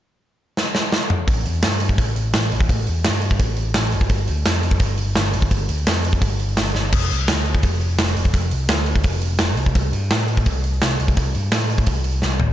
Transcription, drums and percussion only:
0.57 snare
0.75 snare
0.92 snare
1.10 mid tom
1.28 kick, open hi-hat
1.46 open hi-hat
1.63 snare, open hi-hat
1.80 open hi-hat
1.89 kick
1.98 kick, open hi-hat
2.16 open hi-hat
2.34 snare, open hi-hat
2.52 open hi-hat
2.61 kick
2.69 kick, open hi-hat
2.87 open hi-hat
3.04 snare, open hi-hat
3.22 open hi-hat
3.31 kick
3.40 kick, open hi-hat
3.57 open hi-hat
3.74 snare, open hi-hat
3.92 open hi-hat
4.01 kick
4.10 kick, open hi-hat
4.28 open hi-hat
4.45 snare, open hi-hat
4.63 open hi-hat
4.71 kick
4.80 kick, open hi-hat
4.98 open hi-hat
5.15 snare, open hi-hat
5.34 open hi-hat
5.42 kick
5.51 kick, open hi-hat
5.69 open hi-hat
5.87 snare, open hi-hat
6.05 open hi-hat
6.13 kick
6.22 kick, open hi-hat
6.40 open hi-hat
6.57 snare, open hi-hat
6.75 snare
6.93 kick, crash
7.11 open hi-hat
7.28 snare, open hi-hat
7.46 open hi-hat
7.55 kick
7.63 kick, open hi-hat
7.81 open hi-hat
7.98 snare, open hi-hat
8.17 open hi-hat
8.25 kick
8.34 kick, open hi-hat
8.51 open hi-hat
8.69 snare, open hi-hat
8.86 open hi-hat
8.96 kick
9.04 kick, open hi-hat
9.22 open hi-hat
9.39 snare, open hi-hat
9.57 open hi-hat
9.66 kick
9.75 kick, open hi-hat
9.93 open hi-hat
10.11 snare, open hi-hat
10.28 open hi-hat
10.37 kick
10.46 kick, open hi-hat
10.64 open hi-hat
10.82 snare, open hi-hat
11.00 open hi-hat
11.08 kick
11.17 kick, open hi-hat
11.35 open hi-hat
11.52 snare, open hi-hat
11.70 open hi-hat
11.78 kick
11.87 kick, open hi-hat
12.04 open hi-hat
12.22 snare
12.40 floor tom

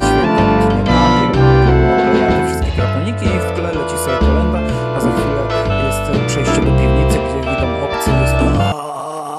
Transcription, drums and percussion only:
0.38 kick, hi-hat pedal, ride
0.70 ride
0.86 kick, ride
1.33 kick, hi-hat pedal, ride
1.65 snare
1.97 snare
2.13 snare
2.29 snare, hi-hat pedal
2.61 kick, crash
2.77 kick
3.25 kick, snare, hi-hat pedal, ride
3.57 ride
3.73 kick, ride
4.21 kick, snare, hi-hat pedal, ride
4.69 kick, ride
5.17 kick, snare, hi-hat pedal, ride
5.50 ride
5.65 kick, ride
6.13 kick, snare, hi-hat pedal, ride
6.46 ride
6.62 kick, ride
7.10 snare, hi-hat pedal, ride
7.43 ride
7.58 kick, ride
8.06 kick, snare, hi-hat pedal, ride
8.39 ride
8.54 kick, ride

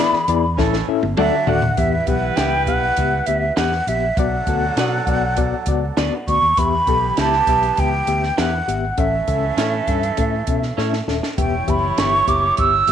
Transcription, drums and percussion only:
0.13 snare
0.28 closed hi-hat
0.58 kick, snare
0.73 snare
1.03 high tom
1.17 mid tom
1.47 floor tom
1.62 floor tom
1.77 kick, closed hi-hat
2.07 kick, closed hi-hat
2.37 snare, closed hi-hat
2.67 kick, closed hi-hat
2.96 kick, closed hi-hat
3.26 closed hi-hat
3.57 snare, closed hi-hat
3.72 snare
3.87 closed hi-hat
4.17 kick, closed hi-hat
4.47 kick, closed hi-hat
4.77 snare, closed hi-hat
5.07 kick, closed hi-hat
5.36 kick, closed hi-hat
5.66 kick, closed hi-hat
5.97 snare, closed hi-hat
6.28 kick, closed hi-hat
6.57 kick, closed hi-hat
6.87 kick, closed hi-hat
7.17 snare, closed hi-hat
7.32 snare
7.47 kick, closed hi-hat
7.63 closed hi-hat
7.77 kick, closed hi-hat
8.07 closed hi-hat
8.23 snare
8.38 snare, closed hi-hat
8.68 closed hi-hat
8.98 kick, closed hi-hat
9.28 kick, closed hi-hat
9.58 snare, closed hi-hat
9.87 kick, closed hi-hat
10.03 closed hi-hat
10.17 kick, closed hi-hat
10.47 kick, closed hi-hat
10.62 snare
10.78 snare
10.93 snare
11.08 snare
11.23 snare
11.38 kick, closed hi-hat
11.68 kick, closed hi-hat
11.98 snare, closed hi-hat
12.28 kick, closed hi-hat
12.57 kick, closed hi-hat
12.87 closed hi-hat

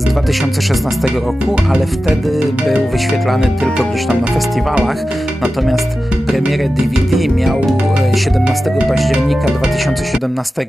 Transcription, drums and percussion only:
0.06 high bongo, high conga, high timbale
0.23 high bongo, high conga
0.40 high bongo, high conga, high timbale, claves
0.57 high bongo, high conga
0.74 high bongo, low bongo, high conga, high timbale
0.91 high conga, high timbale
1.07 high bongo, high conga, high timbale, claves
1.24 high bongo, high conga
1.41 high bongo, high conga, high timbale
1.58 high bongo, high conga, high timbale, claves
1.74 high bongo, low conga, high timbale
1.91 high bongo, low conga
2.08 high bongo, low bongo, low conga, high timbale, low timbale, claves
2.25 low conga
2.42 high bongo, high conga, high timbale
2.59 high bongo, high conga, high timbale, claves
2.76 high bongo, high conga, high timbale
2.92 high bongo, high conga
3.09 high bongo, high conga, high timbale, claves
3.26 high bongo, high conga
3.43 high bongo, low bongo, high conga, high timbale
3.60 high conga, high timbale
3.76 high bongo, high conga, high timbale, claves
3.93 high bongo, high conga
4.10 high bongo, high conga, high timbale
4.27 high bongo, high timbale, claves
4.44 high bongo, high conga, high timbale
4.61 high bongo, high conga
4.77 high bongo, low bongo, high conga, high timbale, low timbale, claves
4.94 high conga
5.11 high bongo, high conga, high timbale
5.28 high bongo, high conga, high timbale, claves
5.44 high bongo, high conga, high timbale
5.61 high bongo, high conga
5.78 high bongo, high conga, high timbale, claves
5.95 high bongo, high conga
6.12 high bongo, low bongo, high conga, high timbale
6.29 high conga, high timbale
6.46 high bongo, high conga, high timbale, claves
6.63 high bongo, high conga
6.79 high bongo, high conga, high timbale
6.96 high bongo, high timbale, claves
7.01 low conga
7.12 high bongo, low conga, high timbale
7.24 high conga
7.29 high bongo
7.46 low bongo, low conga, low timbale, claves
7.63 low bongo, low timbale
7.68 low conga
7.80 high bongo, high conga, high timbale
7.96 high bongo, high conga, high timbale, claves
8.13 high bongo, high conga, high timbale
8.30 high bongo, high conga
8.47 high bongo, high conga, high timbale, claves
8.64 high bongo, high conga
8.80 high bongo, low bongo, high conga, high timbale
8.97 high conga, high timbale
9.14 high bongo, high conga, high timbale, claves
9.30 high bongo, high conga
9.47 high bongo, high conga, high timbale
9.64 high bongo, high conga, high timbale, claves
9.81 high bongo, high conga, high timbale
9.97 high bongo, high conga
10.14 high bongo, low bongo, high conga, high timbale, claves

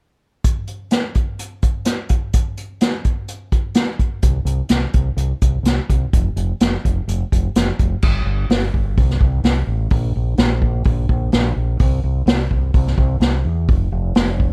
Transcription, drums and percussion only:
0.44 kick, closed hi-hat
0.67 closed hi-hat
0.91 snare, closed hi-hat
1.15 kick, closed hi-hat
1.39 closed hi-hat
1.62 kick, closed hi-hat
1.85 snare, closed hi-hat
2.09 kick, closed hi-hat
2.33 kick, closed hi-hat
2.57 closed hi-hat
2.81 snare, closed hi-hat
3.04 kick, closed hi-hat
3.28 closed hi-hat
3.52 kick, closed hi-hat
3.74 snare, closed hi-hat
3.99 kick, closed hi-hat
4.22 kick, closed hi-hat
4.46 closed hi-hat
4.69 snare, closed hi-hat
4.93 kick, closed hi-hat
5.18 closed hi-hat
5.42 kick, closed hi-hat
5.65 snare, closed hi-hat
5.90 kick, closed hi-hat
6.13 kick, closed hi-hat
6.37 closed hi-hat
6.60 snare, closed hi-hat
6.85 kick, closed hi-hat
7.08 closed hi-hat
7.32 kick, closed hi-hat
7.55 snare, closed hi-hat
7.79 kick, closed hi-hat
8.02 kick, crash
8.50 snare, open hi-hat
8.74 kick
8.98 kick, open hi-hat
9.10 snare
9.21 kick
9.44 snare, open hi-hat
9.90 kick, open hi-hat
10.37 snare, open hi-hat
10.62 kick
10.84 kick, open hi-hat
11.09 kick
11.32 snare, open hi-hat
11.79 kick, open hi-hat
12.27 snare, open hi-hat
12.51 kick
12.74 kick, open hi-hat
12.87 snare
12.98 kick
13.21 snare, open hi-hat
13.68 kick, open hi-hat
14.15 snare, open hi-hat
14.40 kick

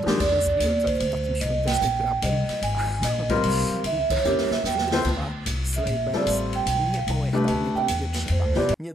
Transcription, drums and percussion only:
0.07 snare
0.20 kick, snare, crash
0.46 kick
0.60 hi-hat pedal, ride
0.87 kick, ride
1.00 ride
1.41 ride
1.67 snare, ride
1.82 hi-hat pedal
2.22 hi-hat pedal, ride
2.49 snare, ride
2.62 ride
3.03 snare, hi-hat pedal, ride
3.29 kick, ride
3.44 ride
3.84 ride
4.10 kick, crash
4.25 hi-hat pedal
4.38 snare
4.51 snare
4.65 snare, hi-hat pedal
4.78 snare
4.91 snare
5.05 kick, crash
5.46 hi-hat pedal, ride
5.73 ride
5.87 ride
6.12 snare
6.27 ride
6.53 ride
6.67 hi-hat pedal, ride
6.94 ride
7.08 ride
7.48 ride
7.88 hi-hat pedal, ride
8.14 snare, ride
8.28 ride
8.54 snare
8.69 ride

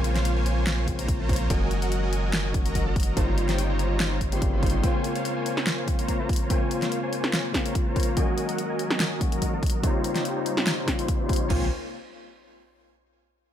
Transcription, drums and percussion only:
0.04 closed hi-hat
0.16 snare, closed hi-hat
0.25 closed hi-hat
0.46 closed hi-hat
0.67 snare, closed hi-hat
0.88 kick, closed hi-hat
0.99 closed hi-hat
1.08 kick, closed hi-hat
1.29 kick, closed hi-hat
1.33 closed hi-hat
1.36 closed hi-hat
1.50 kick, closed hi-hat
1.71 closed hi-hat
1.82 closed hi-hat
1.92 closed hi-hat
2.13 closed hi-hat
2.33 snare, closed hi-hat
2.54 kick, closed hi-hat
2.66 closed hi-hat
2.75 kick, closed hi-hat
2.96 kick, closed hi-hat
3.00 closed hi-hat
3.03 closed hi-hat
3.17 kick, closed hi-hat
3.38 closed hi-hat
3.49 snare, closed hi-hat
3.58 closed hi-hat
3.79 closed hi-hat
4.00 snare, closed hi-hat
4.21 kick, closed hi-hat
4.32 closed hi-hat
4.42 kick, closed hi-hat
4.63 kick, closed hi-hat
4.66 closed hi-hat
4.70 closed hi-hat
4.83 kick, closed hi-hat
5.04 closed hi-hat
5.16 closed hi-hat
5.25 closed hi-hat
5.46 closed hi-hat
5.57 snare
5.67 snare, closed hi-hat
5.88 kick, closed hi-hat
5.99 closed hi-hat
6.08 kick, closed hi-hat
6.29 kick, closed hi-hat
6.33 closed hi-hat
6.36 closed hi-hat
6.50 kick, closed hi-hat
6.71 closed hi-hat
6.82 snare, closed hi-hat
6.92 closed hi-hat
7.13 closed hi-hat
7.24 snare
7.33 snare, closed hi-hat
7.54 kick, snare, closed hi-hat
7.66 closed hi-hat
7.75 kick, closed hi-hat
7.96 kick, closed hi-hat
8.00 closed hi-hat
8.03 closed hi-hat
8.17 kick, closed hi-hat
8.38 closed hi-hat
8.49 closed hi-hat
8.58 closed hi-hat
8.79 closed hi-hat
8.91 snare
9.00 snare, closed hi-hat
9.21 kick, closed hi-hat
9.32 closed hi-hat
9.42 kick, closed hi-hat
9.63 kick, closed hi-hat
9.66 closed hi-hat
9.70 closed hi-hat
9.83 kick, closed hi-hat
10.04 closed hi-hat
10.16 snare, closed hi-hat
10.25 closed hi-hat
10.46 closed hi-hat
10.57 snare
10.67 snare, closed hi-hat
10.88 kick, snare, closed hi-hat
10.99 closed hi-hat
11.08 kick, closed hi-hat
11.29 kick, closed hi-hat
11.33 closed hi-hat
11.36 closed hi-hat
11.50 kick, floor tom, crash

